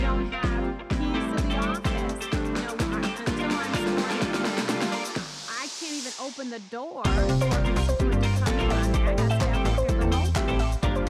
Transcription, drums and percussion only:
0.44 kick, snare
0.91 kick, snare
1.38 kick, snare, closed hi-hat, shaker
1.51 shaker
1.62 closed hi-hat, shaker
1.74 shaker
1.85 kick, snare, closed hi-hat, shaker
1.98 shaker
2.09 closed hi-hat, shaker
2.22 shaker
2.33 kick, snare, closed hi-hat, shaker
2.45 shaker
2.56 snare, closed hi-hat, shaker
2.69 shaker
2.80 kick, snare, closed hi-hat, shaker
2.93 shaker
3.03 snare, closed hi-hat, shaker
3.16 shaker
3.27 kick, snare, closed hi-hat, shaker
3.40 shaker
3.51 snare, open hi-hat, shaker
3.64 shaker
3.74 kick, snare, closed hi-hat, shaker
3.87 snare, shaker
3.98 snare, open hi-hat, shaker
4.11 snare, shaker
4.22 kick, snare, closed hi-hat, shaker
4.34 snare, shaker
4.45 snare, open hi-hat, shaker
4.58 snare, shaker
4.69 snare, closed hi-hat, shaker
4.81 snare, shaker
4.92 open hi-hat, shaker
5.05 shaker
5.16 kick, snare
7.05 kick, closed hi-hat, crash, shaker
7.18 shaker
7.29 open hi-hat, shaker
7.41 shaker
7.52 kick, clap, closed hi-hat, shaker
7.65 shaker
7.76 open hi-hat, shaker
7.89 shaker
8.00 kick, closed hi-hat, shaker
8.12 shaker
8.23 open hi-hat, shaker
8.36 shaker
8.47 kick, clap, closed hi-hat, shaker
8.60 shaker
8.70 open hi-hat, shaker
8.83 shaker
8.94 kick, closed hi-hat, shaker
9.07 shaker
9.18 open hi-hat, shaker
9.30 shaker
9.41 kick, clap, closed hi-hat, shaker
9.54 shaker
9.65 open hi-hat, shaker
9.78 shaker
9.89 kick, closed hi-hat, shaker
10.01 shaker
10.12 open hi-hat, shaker
10.25 shaker
10.36 kick, clap, closed hi-hat, shaker
10.49 shaker
10.59 open hi-hat, shaker
10.72 shaker
10.83 kick, closed hi-hat, shaker
10.95 shaker

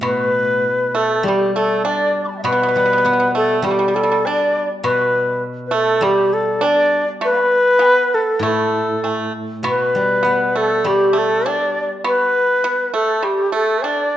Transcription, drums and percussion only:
0.03 high woodblock
1.24 high woodblock
1.85 low woodblock
2.45 high woodblock
3.64 high woodblock
4.25 low woodblock
4.84 high woodblock
6.02 high woodblock
6.63 low woodblock
7.22 high woodblock
7.81 low woodblock
8.43 high woodblock
9.04 low woodblock
9.64 high woodblock
10.86 high woodblock
11.45 low woodblock
12.05 high woodblock
13.23 high woodblock
13.82 low woodblock

